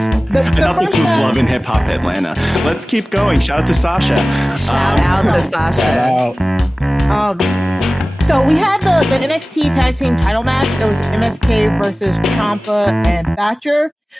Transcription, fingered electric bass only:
0.33 0.66 E2 medium
0.94 1.27 A2 medium
1.35 1.51 E1 medium
1.75 2.08 E1 medium
2.36 2.69 E1 medium
3.16 3.33 B1 medium
3.57 3.73 B1 medium
3.97 4.47 C#2 medium
4.58 5.41 F#1 medium
5.59 5.92 F#1 medium
6.40 6.56 F#2 medium
6.80 7.13 C#2 medium
7.42 7.74 F#2 medium
7.80 7.97 F#1 medium
8.21 8.54 A1 medium
8.82 9.15 A1 medium
9.63 9.79 E2 medium
10.04 10.20 E2 medium
10.44 11.26 F#1 medium
11.43 11.76 A1 medium
12.06 12.38 A1 medium
12.86 13.02 A2 medium
13.27 13.36 E2 medium

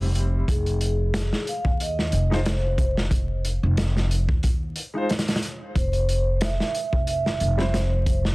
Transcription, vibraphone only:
0.50 1.51 G#4 medium
1.49 1.82 F5 loud
1.82 2.49 D#5 medium
2.47 2.94 C5 medium
5.78 6.45 C5 medium
6.43 7.04 E5 loud
7.09 7.76 E5 loud
7.74 8.22 C5 medium

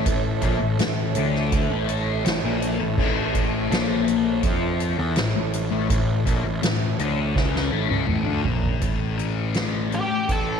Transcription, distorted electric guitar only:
0.07 0.36 A2 medium
0.43 0.60 A#2 medium
0.43 0.60 A#3 loud
0.60 0.79 A2 medium
0.80 1.09 A2 medium
1.17 1.70 D3 medium
1.17 1.70 D4 loud
1.72 2.24 A2 medium
1.72 2.25 A3 medium
2.25 2.43 A2 medium
2.45 2.80 A#2 medium
2.45 2.80 A#3 medium
2.81 2.98 A2 medium
2.99 3.71 A2 loud
2.99 3.73 A3 loud
3.71 4.43 A#2 medium
3.71 4.44 A#3 medium
4.43 4.97 F3 medium
4.43 4.98 F4 loud
4.98 5.15 E3 medium
4.98 5.16 E4 loud
5.18 5.34 A2 medium
5.36 5.65 A2 medium
5.70 5.88 A2 medium
5.70 5.88 A3 loud
5.90 6.19 A2 medium
6.25 6.43 A#2 medium
6.25 6.44 A#3 loud
6.44 6.61 A2 medium
6.62 6.92 A2 medium
7.00 7.35 D3 medium
7.00 7.36 D4 medium
7.35 7.71 C#3 medium
7.35 7.72 C#4 medium
7.71 7.88 A2 medium
7.71 7.90 A3 loud
7.88 8.07 C#3 medium
7.88 8.08 C#4 medium
8.07 8.25 A2 medium
8.07 8.26 A3 medium
8.25 8.43 D3 medium
8.25 8.44 D4 loud
8.43 8.80 A#2 medium
8.43 8.80 A#3 medium
8.81 10.60 A2 medium
9.17 9.88 C#4 medium
9.54 10.60 A3 medium
9.90 10.60 C#4 medium
10.28 10.60 A4 medium

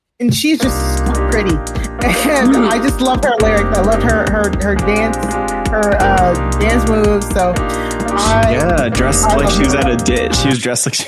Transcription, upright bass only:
0.63 1.32 C2 medium
1.32 2.71 A#1 medium
2.71 3.21 G1 loud
3.40 4.09 F1 medium
4.09 4.79 D#2 medium
4.79 5.48 A#1 medium
5.48 5.83 F1 medium
5.83 5.99 G#1 medium
6.00 6.16 F1 medium
6.18 6.87 C2 medium
6.87 8.27 A#1 medium
8.26 8.76 G1 medium
8.95 9.66 F1 medium
9.64 10.32 D#2 medium
10.34 10.53 A#1 medium

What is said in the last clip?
and she's just so pretty. And mm. I just love her lyrics. I loved her her her dance her uh dance moves. So I yeah, dressed I like she was at a di- she was dressed like she